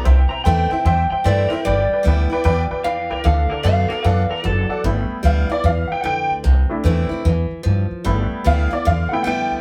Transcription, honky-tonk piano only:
X:1
M:4/4
L:1/8
Q:"Swing" 1/4=150
K:Gmix
V:1 name="Honky-tonk piano"
[ceg] [ceg] [ceg] [ceg] [ceg] [ceg] [ceg] [ceg] | [Bdg] [Bdg] [Bdg] [Bdg] [Bdg] [Bdg] [Bdg] [Bdg] | [Ad^f] [Adf] [Adf] [Adf] [Adf] [Adf] [Adf] [Adf] | z2 f d f [^fg] [fg] z |
z8 | z2 f d f [^fg] [fg] z |]
V:2 name="Honky-tonk piano"
z8 | z8 | z8 | [A,B,E] z6 z |
z [A,DE]3 z4 | [A,B,E]3 z2 [A,B,E] z2 |]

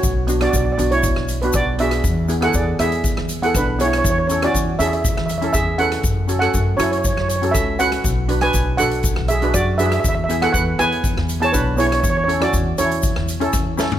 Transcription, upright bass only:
X:1
M:4/4
L:1/16
Q:1/4=120
K:A
V:1 name="Upright bass" clef=bass
B,,,4 B,,,2 B,,,3 B,,,3 B,,,4 | E,,4 E,,2 E,,3 E,,3 B,,,4 | E,,4 E,,2 E,,3 E,,3 E,,4 | F,,4 F,,2 F,,3 F,,3 C,,4 |
B,,,4 B,,,2 B,,,3 B,,,3 F,,4 | E,,4 E,,2 E,,3 E,,3 B,,,4 | E,,4 E,,2 E,,3 E,,3 E,,4 |]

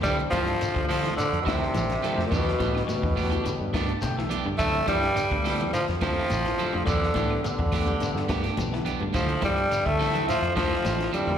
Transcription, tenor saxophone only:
X:1
M:4/4
L:1/16
Q:1/4=105
K:Ddor
V:1 name="Tenor saxophone" clef=bass
G,2 F,4 F,2 D,2 C,6 | B,,4 B,,8 z4 | A,2 G,6 F,2 F,6 | D,4 D,8 z4 |
F,2 G,3 A,3 F,2 F,4 G,2 |]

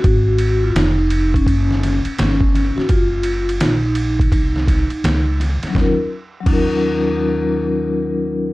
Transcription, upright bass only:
X:1
M:4/4
L:1/16
Q:"Swing 16ths" 1/4=84
K:Ebm
V:1 name="Upright bass" clef=bass
A,,,4 F,,,4 G,,,3 z =G,,,3 z | G,,,4 B,,,4 =C,,3 z D,,3 z | E,,2 z2 E,,12 |]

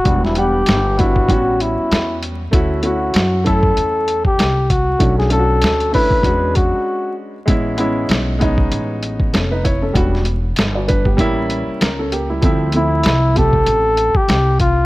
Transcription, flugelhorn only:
X:1
M:4/4
L:1/16
Q:"Swing 16ths" 1/4=97
K:Dmix
V:1 name="Flugelhorn"
F E G4 F4 E4 z2 | z2 F4 A4- A G3 F2- | F ^G A4 B4 F4 z2 | z16 |
z16 | z2 E4 A4- A G3 =F2 |]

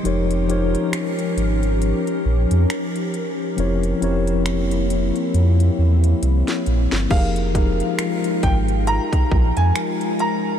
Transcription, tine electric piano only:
X:1
M:4/4
L:1/8
Q:"Swing 16ths" 1/4=68
K:Fm
V:1 name="Tine electric piano"
[F,EGBd] [F,EGBd]3 z4 | [F,C=EGBd] [F,CEGBd]3 z4 | [F,EGAB] [F,EGAB]3 z4 |]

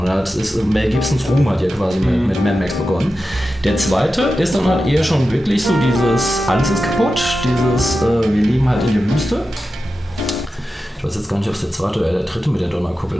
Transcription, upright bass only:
X:1
M:4/4
L:1/8
Q:"Swing" 1/4=184
K:Bbmix
V:1 name="Upright bass" clef=bass
F,,,2- (3F,,, C,, E,, C,,4 | F,,4 D,,3 E,, | F,,4 C,,4 | B,,,3 =E,,, C,,2 F,,2 |
B,,,4 F,,,4 | B,,,4 F,,,3 =E,, | E,,4 B,,,3 A,,, | B,,,4 F,,,3 z |]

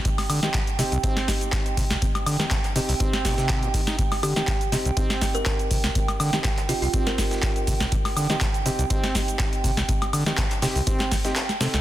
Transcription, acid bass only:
X:1
M:4/4
L:1/16
Q:"Swing 16ths" 1/4=122
K:Cm
V:1 name="Acid bass" clef=bass
C, z D, E, C, z C, C,, C2 C, z3 C, C,, | C, z D, E, C, z C, C,, C2 B,, C,2 B,, E, E | C, z D, E, C, z C, C,, C2 C, z3 C, C,, | C, z D, E, C, z C, C,, C2 C, z3 C, C,, |
C, z D, E, C, z C, C,, C2 C, z3 C, C,, | C, z D, E, C, z C, C,, C2 C, z3 C, C,, |]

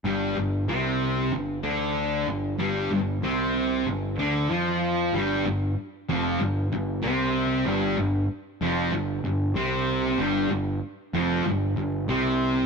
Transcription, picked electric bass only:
X:1
M:4/4
L:1/8
Q:1/4=95
K:Flyd
V:1 name="Picked electric bass" clef=bass
G,,, G,,, C,,2 G,,, D,,2 G,,, | G,,, G,,, C,,2 G,,, D,, F,,2 | G,,, G,,, z F,,, G,,, G,,, C,,2 | G,,, G,,, z F,,, G,,, G,,, C,,2 |
G,,, G,,, z F,,, G,,, G,,, C,,2 |]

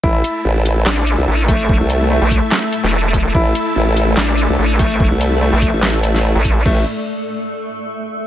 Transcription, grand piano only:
X:1
M:4/4
L:1/8
Q:"Swing 16ths" 1/4=145
K:Cmix
V:1 name="Grand piano"
E4 D3 A,- | A,2 A,6 | E4 D3 A,- | A,2 A,6 |
A, z6 z |]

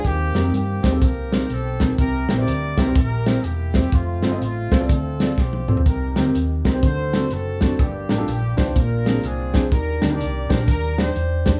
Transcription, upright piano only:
X:1
M:4/4
L:1/16
Q:"Swing" 1/4=124
K:Eblyd
V:1 name="Upright piano"
z2 [CEGB] [CEGB] z2 [CEGc] [CEGA] z2 [CEGc] z3 [CEGB] z | z2 [C=EGB] [CEGc] z2 [CEGB] [CEGc] z2 [CEGc] z3 [CEGc] z | z2 [CFAc] [CFAe] z2 [CFAc] [CFAd] z2 [CFAd] z3 [CFAc] z | z2 [CEGB] [CEGB] z2 [CEGB] [CEGc] z2 [CD^FA] z3 [CDFc] z |
z2 [DFGB] [DFGA] z2 [DFGc] [DFGc] z2 [CD_AB] z3 [CDAc] z | z2 [DEGB] [DEGB] z2 [DEGc] [DEGB] z2 [DEGc] z3 [DEGc] z |]
V:2 name="Upright piano" clef=bass
E,6 z8 z2 | C,6 z8 z2 | z16 | C,6 z2 D,6 z2 |
G,,6 z2 B,,6 z2 | E,6 z8 z2 |]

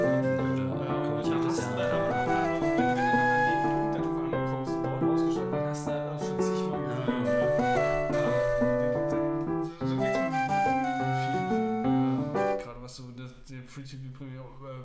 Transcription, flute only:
X:1
M:4/4
L:1/8
Q:1/4=175
K:G
V:1 name="Flute"
d c2 z4 z | z2 d2 f f e e | f _a6 z | z8 |
z8 | z2 d2 f e2 d- | d6 z2 | z2 e2 g g2 f- |
f6 z2 | g z6 z |]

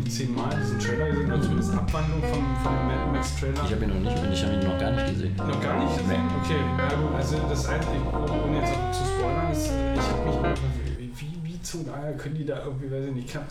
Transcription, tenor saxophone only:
X:1
M:4/4
L:1/8
Q:"Swing" 1/4=131
K:Abmix
V:1 name="Tenor saxophone"
z8 | z _C =C3 C z2 | z _C D3 D z2 | z _C =C3 C z2 |
z4 E F G =G | F E D C _C F, z2 |]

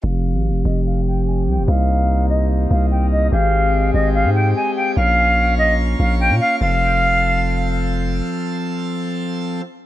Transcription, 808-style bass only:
X:1
M:4/4
L:1/16
Q:1/4=146
K:Fm
V:1 name="808-style bass" clef=bass
F,,,3 A,,,3/2 F,,,3/2 F,,,8 C,, F,,, | C,,8- C,,2 C,,6 | A,,,6 A,,,3 A,,3 z4 | B,,,8- B,,,2 B,,,3 B,, z2 |
F,,,16 | z16 |]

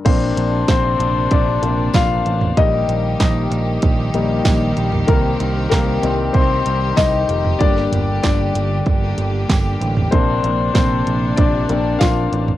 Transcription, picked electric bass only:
X:1
M:4/4
L:1/8
Q:1/4=95
K:Bb
V:1 name="Picked electric bass" clef=bass
B,,, B,,, B,,, B,,, B,,, B,,, B,,, A,,, | B,,, B,,, B,,, B,,, B,,, B,,, B,,, B,,, | C,, C,, C,, C,, C,, C,, C,, F,,, | G,,, G,,, G,,, G,,, G,,, G,,, G,,, A,,, |
B,,, B,,, B,,, B,,, B,,, B,,, B,,, A,,, |]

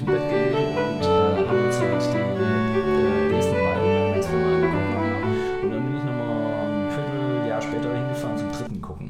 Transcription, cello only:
X:1
M:3/4
L:1/8
Q:1/4=125
K:D
V:1 name="Cello" clef=bass
D,4 F,,2 | B,,4 A,,2 | D,,2 F,,2 G,,2 | E,,2 G,,2 A,, z |
D,6- | D,6 |]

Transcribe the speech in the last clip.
im Bett gelegen und äh, haben uns halt die äh, ersten beiden Mad Max Filme angeguckt nochmal und dann bin ich nochmal ein Vierteljahr später hingefahren zum dritten gucken.